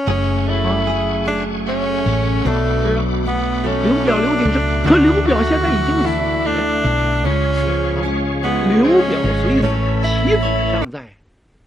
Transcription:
0.06 fingered electric bass F#1, steel-string acoustic guitar F#2 C#3 F#3 A3 C#4 G#4, tonewheel organ A3 F#5 G#5 C#6, tenor saxophone C#4
0.47 clean electric guitar A3, tenor saxophone E4
0.85 steel-string acoustic guitar F#3 A3 C#4 G#4
1.25 steel-string acoustic guitar F#2 F#3 A3 G#4, tenor saxophone D4
1.67 clean electric guitar A3, tenor saxophone C#4
2.04 fingered electric bass A1, steel-string acoustic guitar F#3 A3 C#4 G#4
2.45 fingered electric bass B1, steel-string acoustic guitar B2 F#3 A3 D4 F#4, tenor saxophone A3, tonewheel organ F#5 B5 D6
2.85 clean electric guitar F#3
3.24 steel-string acoustic guitar F#3 A3 D4 F#4, tenor saxophone B3
3.64 steel-string acoustic guitar B2 F#3 A3 F#4, tenor saxophone C#4
4.05 clean electric guitar F#3, tenor saxophone D4
4.44 fingered electric bass C#2, steel-string acoustic guitar A3 D4 F#4
4.84 fingered electric bass D2, steel-string acoustic guitar D3 E3 A3 E4 F#4, tenor saxophone D4, tonewheel organ E5
5.25 clean electric guitar A3, tenor saxophone F#4
5.64 steel-string acoustic guitar E3 A3 E4 F#4
6.03 steel-string acoustic guitar D3 E3 A3 E4 F#4, clean electric guitar D4, tenor saxophone E4
6.45 clean electric guitar A3, tenor saxophone D4
6.83 fingered electric bass B1, steel-string acoustic guitar A3 F#4, clean electric guitar D4
7.23 fingered electric bass C#2, steel-string acoustic guitar C#3 G#3 C#4 F4 G#4, tenor saxophone C#4, tonewheel organ G#4 C#5 F5 C#6
7.66 clean electric guitar F3
8.03 steel-string acoustic guitar G#3 C#4 F4 G#4
8.43 steel-string acoustic guitar C#3 G#3 C#4 F4 G#4, tenor saxophone B3
8.84 clean electric guitar F3, tenor saxophone C#4
9.23 fingered electric bass G#1, clean electric guitar G#3, steel-string acoustic guitar C#4 F4 G#4
9.62 fingered electric bass A1, steel-string acoustic guitar A3 C#4 E4 B4, tenor saxophone C#4, tonewheel organ A4 E5 B5, clean electric guitar C#5
10.03 clean electric guitar E4, tenor saxophone E4
10.42 steel-string acoustic guitar A3 C#4 E4 B4, clean electric guitar C#5

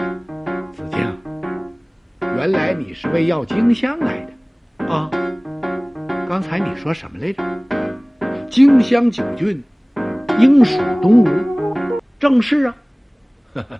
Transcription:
0.29 upright piano D#3
0.46 upright piano F#3 C#4 F4
0.61 upright piano C#4 F4
0.78 upright piano D#3
0.93 upright piano F#3 C#4 F4
1.25 upright piano D#3
1.43 upright piano F#3 C#4 F4
1.57 upright piano C#4 F4
2.22 upright piano F#3 C#4 F4
2.54 upright piano G#2 F#3 A#3 C4 D#4
3.04 upright piano G#2 F#3 A#3 C4 D#4
3.18 upright piano C4 D#4
3.50 upright piano G#2 F#3 A#3 C4 D#4
4.01 upright piano G#2 F#3 A#3 C4 D#4
4.15 upright piano C4 D#4
4.80 upright piano G#2 F#3 A#3 C4 D#4
4.98 upright piano C4 D#4
5.12 upright piano F#3 C#4 F4
5.45 upright piano D#3
5.63 upright piano F#3 C#4 F4
5.78 upright piano C#4 F4
5.95 upright piano D#3
6.09 upright piano F#3 C#4 F4
6.42 upright piano D#3
6.59 upright piano F#3 C#4 F4
6.74 upright piano C#4 F4
7.38 upright piano F#3 C#4 F4
7.70 upright piano G#2 F#3 A#3 C4 D#4
8.21 upright piano G#2 F#3 A#3 C4 D#4
8.35 upright piano C4 D#4
8.68 upright piano G#2 F#3 A#3 C4 D#4
9.18 upright piano G#2 F#3 A#3 C4 D#4
9.32 upright piano C4 D#4
9.96 upright piano G#2 F#3 A#3 C4 D#4
10.14 upright piano C4 D#4
10.29 upright piano F#3 C#4 F4, tonewheel organ D#4
10.61 upright piano D#3, tonewheel organ F#4
10.79 upright piano F#3 C#4 F4
10.94 upright piano C#4 F4
11.12 upright piano D#3
11.25 upright piano F#3 C#4 F4, tonewheel organ F#4
11.58 upright piano D#3, tonewheel organ G#4
11.75 upright piano F#3 C#4 F4
11.90 upright piano C#4 F4, tonewheel organ A#4

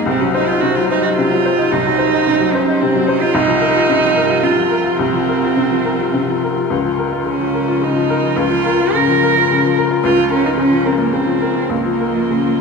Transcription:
0.06 upright piano C2, string section F#3 D#4 C5, cello C4
0.20 upright piano F#3, cello C#4
0.34 cello D#4, upright piano C5
0.48 upright piano D#4, cello F4
0.61 upright piano C3, cello F#4
0.75 upright piano F#3, cello F4
0.90 cello D#4, upright piano C5
1.03 upright piano D#4, cello F#4
1.17 upright piano C3, cello F4
1.31 upright piano F#3
1.45 upright piano C5
1.58 upright piano D#4
1.71 upright piano C2, cello D#4
1.86 upright piano F#3
1.98 upright piano C5
2.14 upright piano D#4
2.27 upright piano C3
2.40 upright piano F#3
2.52 cello C#4, upright piano C5
2.68 upright piano D#4
2.81 upright piano C3, cello C4
2.96 upright piano F#3
3.07 cello C#4, upright piano C5
3.21 upright piano D#4, cello F4
3.34 upright piano C2, string section F3 F4 A#4, cello D#4
3.47 upright piano F3
3.61 upright piano A#4
3.75 upright piano F4
3.89 upright piano C3
4.03 upright piano F3
4.16 upright piano A#4
4.30 upright piano F4
4.43 upright piano C3, cello F4
4.57 upright piano F3
4.71 upright piano A#4
4.84 upright piano F4
4.99 upright piano C2, cello C4
5.14 upright piano F3
5.28 upright piano A#4
5.43 upright piano F4
5.56 upright piano C3
5.71 upright piano F3
5.85 upright piano A#4
5.99 upright piano F4
6.13 upright piano C3
6.29 upright piano F3
6.43 upright piano A#4
6.56 upright piano F4
6.70 upright piano C#2, string section F3 F4 A#4
6.85 upright piano F3
6.98 upright piano A#4
7.12 upright piano F4
7.26 upright piano C#3, cello C#4
7.39 upright piano F3
7.54 upright piano A#4
7.68 upright piano F4
7.81 upright piano C#3, cello D#4
7.96 upright piano F3
8.10 upright piano A#4
8.23 upright piano F4
8.36 upright piano C#2, cello F4
8.50 upright piano F3
8.65 upright piano A#4
8.81 upright piano F4
8.95 upright piano C#3, cello A#4
9.09 upright piano F3
9.23 upright piano A#4
9.37 upright piano F4
9.51 upright piano C#3
9.65 upright piano F3
9.77 upright piano A#4
9.91 upright piano F4
10.04 upright piano C#2, cello F4
10.17 upright piano F3
10.30 cello C#4, upright piano A#4
10.44 cello D#4, upright piano F4
10.57 upright piano C#3, cello C#4
10.71 upright piano F3
10.85 cello C4, upright piano A#4
10.98 cello A#3, upright piano F4
11.13 upright piano C#3, cello C4
11.26 upright piano F3
11.41 upright piano A#4
11.55 upright piano F4
11.70 upright piano C#2, string section F3 F4 A#4, cello A#3
11.85 upright piano F3
12.00 upright piano A#4
12.15 upright piano F4
12.30 upright piano C#3
12.45 upright piano F3

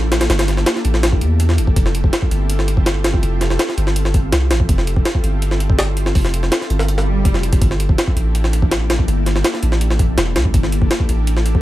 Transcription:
Already playing: 808-style bass A1
0.12 snare, closed hi-hat
0.21 snare, closed hi-hat
0.30 808-style bass G1, snare, closed hi-hat
0.39 snare, closed hi-hat
0.48 snare, closed hi-hat
0.57 snare
0.66 snare, closed hi-hat
0.76 snare
0.85 808-style bass A1, closed hi-hat
0.94 snare
1.03 snare, closed hi-hat
1.12 kick
1.21 808-style bass E2, closed hi-hat
1.40 closed hi-hat
1.49 snare
1.58 808-style bass G1, closed hi-hat
1.67 kick
1.76 808-style bass F1, kick, closed hi-hat
1.86 snare
1.95 closed hi-hat
2.04 kick
2.13 snare, closed hi-hat
2.22 kick
2.31 808-style bass G1, closed hi-hat
2.50 closed hi-hat
2.59 snare
2.68 closed hi-hat
2.77 kick
2.86 snare, closed hi-hat
3.04 snare, closed hi-hat
3.14 kick
3.23 808-style bass F1, closed hi-hat
3.41 snare, closed hi-hat
3.50 snare
3.59 snare, closed hi-hat
3.69 snare
3.78 808-style bass G1, closed hi-hat
3.87 snare
3.96 closed hi-hat
4.05 snare
4.14 kick, closed hi-hat
4.32 808-style bass C2, snare, closed hi-hat
4.51 808-style bass A1, snare, closed hi-hat
4.60 kick
4.69 808-style bass F1, kick, closed hi-hat
4.78 snare
4.87 closed hi-hat
4.96 kick
5.05 snare, closed hi-hat
5.15 kick
5.24 808-style bass G1, closed hi-hat
5.42 closed hi-hat
5.51 snare
5.60 closed hi-hat
5.70 kick
5.79 snare, closed hi-hat
5.97 closed hi-hat
6.06 snare
6.15 808-style bass F1, kick, open hi-hat
6.25 snare
6.34 closed hi-hat
6.43 snare
6.52 snare, closed hi-hat
6.61 snare
6.70 808-style bass G1, closed hi-hat
6.79 snare
6.88 closed hi-hat, swell
6.98 snare
7.25 808-style bass F1, kick, closed hi-hat
7.34 snare
7.43 closed hi-hat
7.53 kick, closed hi-hat
7.62 808-style bass G1, kick, closed hi-hat
7.71 snare
7.80 closed hi-hat
7.89 kick
7.98 snare, closed hi-hat
8.08 kick
8.16 808-style bass A1, closed hi-hat
8.35 closed hi-hat
8.44 snare
8.53 closed hi-hat
8.62 kick
8.71 snare, closed hi-hat
8.90 snare, closed hi-hat
8.99 kick
9.08 808-style bass G1, closed hi-hat
9.26 snare, closed hi-hat
9.36 snare
9.44 snare, closed hi-hat
9.54 snare
9.63 808-style bass A1, closed hi-hat
9.72 snare
9.81 closed hi-hat
9.90 snare
9.99 kick, closed hi-hat
10.18 808-style bass E1, snare, closed hi-hat
10.36 808-style bass C2, snare, closed hi-hat
10.45 kick
10.54 808-style bass G1, kick, closed hi-hat
10.63 snare
10.72 closed hi-hat
10.82 kick
10.91 snare, closed hi-hat
11.00 kick
11.09 808-style bass A1, closed hi-hat
11.27 closed hi-hat
11.37 snare
11.46 closed hi-hat
11.55 kick

